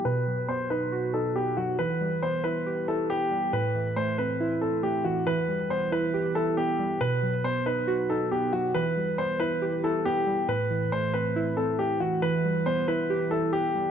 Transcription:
<<
  \new Staff \with { instrumentName = "Grand piano" } { \time 4/4 \key e \minor \tempo 4 = 138 b'4 c''8 b'4 a'8 g'8 fis'8 | b'4 c''8 b'4 a'8 g'4 | b'4 c''8 b'4 a'8 g'8 fis'8 | b'4 c''8 b'4 a'8 g'4 |
b'4 c''8 b'4 a'8 g'8 fis'8 | b'4 c''8 b'4 a'8 g'4 | b'4 c''8 b'4 a'8 g'8 fis'8 | b'4 c''8 b'4 a'8 g'4 | }
  \new Staff \with { instrumentName = "Synth keys" } { \time 4/4 \key e \minor b,8 fis8 b8 dis'8 fis'8 dis'8 b8 fis8 | e8 g8 b8 e'8 g'8 e'8 b8 g8 | a,8 e8 a8 c'8 e'8 c'8 a8 e8 | e8 g8 b8 e'8 g'8 e'8 b8 g8 |
b,8 fis8 b8 dis'8 fis'8 dis'8 b8 fis8 | e8 g8 b8 e'8 g'8 e'8 b8 g8 | a,8 e8 a8 c'8 e'8 c'8 a8 e8 | e8 g8 b8 e'8 g'8 e'8 b8 g8 | }
>>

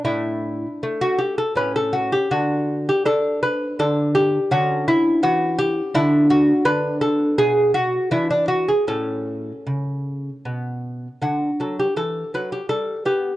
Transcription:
<<
  \new Staff \with { instrumentName = "Lute" } { \time 3/4 \key d \major \tempo 4 = 81 << { e'4~ e'16 fis'16 g'16 a'16 b'16 a'16 fis'16 g'16 | fis'8. g'16 a'8 b'8 a'8 g'8 | fis'8 e'8 fis'8 g'8 e'8 fis'8 | \key a \major b'8 a'8 gis'8 fis'8 e'16 d'16 fis'16 gis'16 |
a'2~ a'8 r8 | \key d \major fis'8 a'16 g'16 a'8 b'16 g'16 a'8 g'8 | } \\ { d'2 cis'4 | d'2 d'4 | cis'2 d'4 | d'2 d'4 |
cis'2. | r2. | } >> }
  \new Staff \with { instrumentName = "Lute" } { \clef bass \time 3/4 \key d \major a,4 a4 a,4 | d4 d'4 d4 | d4 e4 d4 | \key a \major d4 b,4 e4 |
a,4 cis4 b,4 | \key d \major d8 fis8 e8 fis8 g8 b8 | }
>>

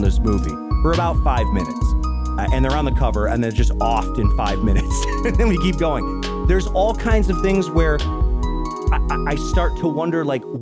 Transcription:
<<
  \new Staff \with { instrumentName = "Synth bell" } { \time 4/4 \key fis \mixolydian \tempo 4 = 136 r8 dis'''4 cis'''4. b''8 cis'''8 | r8 dis'''4 ais''4. r4 | r8 dis'''4 cis'''4. b''8 cis'''8 | r8 dis'''4 cis'''4. r4 |
r8 dis'''4 cis'''4. b''8 cis'''8 | r8 dis'''4 ais''4. r4 | }
  \new Staff \with { instrumentName = "Analog synth pad" } { \time 4/4 \key fis \mixolydian <ais b dis'>1~ | <ais b dis'>1 | <fis cis' gis' ais'>1~ | <fis cis' gis' ais'>1 |
<e b dis' fis'>1~ | <e b dis' fis'>1 | }
  \new Staff \with { instrumentName = "808-style bass" } { \clef bass \time 4/4 \key fis \mixolydian b,,4 r8 b,,8 b,16 b,,16 b,,8 ais,,8 r8 | b,,4. b,,4 b,,4 r8 | fis,,4. fis,,4 fis,,8 fis,,4 | fis,,2~ fis,,8 fis,,4. |
e,,4 r8 e,,8 e,16 e,,16 e,,8 dis,,8 r8 | e,,4. e,,8 r2 | }
  \new DrumStaff \with { instrumentName = "Drums" } \drummode { \time 4/4 <hh bd>8 hh32 hh32 hh32 hh32 hh8 bd8 <hc hh>8 bd8 hh8 hh32 hh32 hh32 hh32 | <hh bd>8 hh8 hh8 <hho bd>8 <hc hh>8 bd8 \tuplet 3/2 { hh16 r16 r16 hh16 hh16 hh16 } | <hh bd>8 hh32 hh32 hh32 hh32 hh8 bd8 <hc hh>8 bd8 hh8 hh32 hh32 hh32 hh32 | <hh bd>8 hh32 hh32 hh32 hh32 hh4 <hc hh>8 bd8 hh8 hh32 hh32 hh32 hh32 |
<hh bd>8 hh32 hh32 hh32 hh32 hh8 bd8 <hc hh>8 bd8 hh8 hh32 hh32 hh32 hh32 | <hh bd>8 hh8 hh8 <hho bd>8 r4 r4 | }
>>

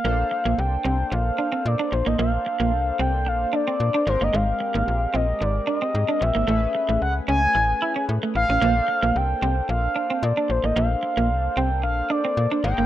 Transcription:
<<
  \new Staff \with { instrumentName = "Analog synth lead" } { \time 4/4 \key bes \major \tempo 4 = 112 f''4 g''4 f''4 d''8 c''16 ees''16 | f''4. g''8 f''8 d''4 c''16 ees''16 | f''4. ees''8 d''8 ees''4 e''8~ | e''4 ges''8 gis''4. r8 f''8~ |
f''4 g''4 f''4 d''8 c''16 ees''16 | f''4. g''8 f''8 d''4 g''8 | }
  \new Staff \with { instrumentName = "Analog polysynth" } { \time 4/4 \key bes \major <bes d' a' c''>1~ | <bes d' a' c''>2.~ <bes d' a' c''>8 <aes bes c' g' bes'>8~ | <aes bes c' g' bes'>1 | <a cis' gis' a' b'>1 |
<bes d' a' c''>1~ | <bes d' a' c''>2.~ <bes d' a' c''>8 <bes aes' bes' c''>8 | }
  \new Staff \with { instrumentName = "Clean electric guitar" } { \time 4/4 \key bes \major bes16 r8 bes16 r8 c'16 r8. d'16 c'16 r16 d'16 r16 bes16 | bes16 r8 bes16 r8 c'16 r8. d'16 c'16 r16 d'16 r16 bes16 | aes16 r8 bes16 r8 c'16 r8. d'16 c'16 r16 d'16 r16 bes16 | a16 r8 a16 r8 cis'16 r8. e'16 cis'16 r16 a16 r16 cis'16 |
bes16 r8 bes16 r8 c'16 r8. d'16 c'16 r16 d'16 r16 bes16 | bes16 r8 bes16 r8 c'16 r8. d'16 c'16 r16 d'16 r16 bes16 | }
  \new Staff \with { instrumentName = "FM bass" } { \clef bass \time 4/4 \key bes \major bes,,8 r16 bes,,16 c,8 c,8 bes,,8 r8 bes,16 r16 bes,,16 a,,16 | bes,,8 r16 bes,,16 c,8 c,8 bes,,8 r8 bes,16 r16 aes,,16 g,,16 | aes,,8 r16 aes,,16 bes,,8 bes,,8 aes,,8 r8 aes,16 r16 bes,,16 aes,,16 | a,,8 r16 a,,16 cis,8 cis,8 a,,8 r8 a,16 r16 a,,16 a,,16 |
bes,,8 r16 bes,,16 c,8 c,8 bes,,8 r8 bes,16 r16 bes,,16 a,,16 | bes,,8 r16 bes,,16 c,8 c,8 bes,,8 r8 bes,16 r16 aes,,16 g,,16 | }
>>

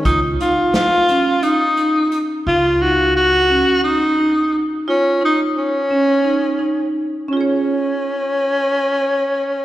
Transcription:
<<
  \new Staff \with { instrumentName = "Marimba" } { \time 7/8 \key des \major \tempo 4 = 87 f'8 ees'4 des'8 ees'8 ees'4 | f'8 ees'4 des'8 ees'8 ees'4 | f'8 ees'4 des'8 ees'8 ees'4 | <des' f' aes' des''>2.~ <des' f' aes' des''>8 | }
  \new Staff \with { instrumentName = "Tenor saxophone" } { \time 7/8 \key des \major ees'8 f'8 f'4 ees'4 r8 | f'8 ges'8 ges'4 ees'4 r8 | des'8 ees'8 des'2 r8 | des'2.~ des'8 | }
  \new Staff \with { instrumentName = "Upright bass" } { \clef bass \time 7/8 \key des \major des,8 r2. | des,2 r4. | r2. r8 | r2. r8 | }
  \new DrumStaff \with { instrumentName = "Drums" } \drummode { \time 7/8 <hh bd>8 hh8 <hh sn>8 hh8 hh8 hh8 hh8 | r4 r4 r4. | r4 r4 r4. | r4 r4 r4. | }
>>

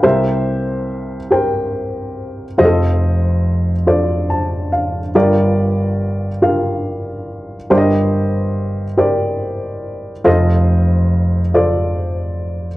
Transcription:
<<
  \new Staff \with { instrumentName = "Upright piano" } { \time 6/8 \key c \dorian \tempo 4. = 47 << { <a' f''>16 r2 r8. | r2 a''8 f''8 | r2. | r2. |
r2. | } \\ { <g' bes' c'' e''>4. <g' bes' c'' g''>4. | <f' g' a' c'' ees''>4. <f' a' c'' d''>4. | <f' g' bes' d''>4. <f' g' bes' f''>4. | <g' bes' c'' d'' ees''>4. <g' bes' c'' d''>4. |
<f' a' c'' ees''>4. <f' a' c'' d''>4. | } >> }
  \new Staff \with { instrumentName = "Upright piano" } { \clef bass \time 6/8 \key c \dorian <c, c>2. | <f,, f,>2. | <g,, g,>2. | <g,, g,>2. |
<f,, f,>2. | }
>>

